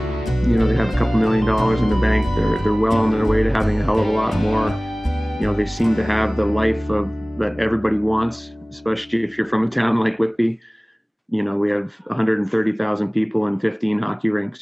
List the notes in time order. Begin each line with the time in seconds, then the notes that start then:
Already playing: C#2 D3 A3 D4 E4 F#4
0.10 A3 D4 F#4
0.26 B1 B2 F#3 B3 D4 F#4
0.57 B1 B3 D4 F#4 A4
0.77 C5
0.90 B1 F#3 B3 D4 F#4 F5
1.24 B1 B3 D4 F#4 A5
1.42 C6
1.58 B1 B2 F#3 B3 D4 F#4
1.89 B1 B3 D4 F#4 B5
2.22 F#1 F#3 B3 D4 F#4
2.56 G1 G3 B3 D4 G4
2.91 G1 G2 D3 G3 B3 D4 G4
3.25 G1 G3 B3 D4 G4
3.60 G1 G3 B3 D4 G4
3.95 G1 G3 B3 D4 G4 D5 G5
4.31 G1 G2 D3 G3 B3 D4 G4 F5 A5
4.67 G1 G3 B3 D4 G4 G5
5.04 D2 G3 B3 D4 G4
5.42 G1 G3 B3 D4 G4
5.76 D2 D3 F#3
5.82 A3 D4
5.86 E4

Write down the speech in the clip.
you know they have a couple million dollars in the bank. They're they're well on their way to having a hell of a lot more you know they seem to have the life of that everybody wants especially if you're from a town like Whitby. You know we have 130,000 people and 15 hockey rinks.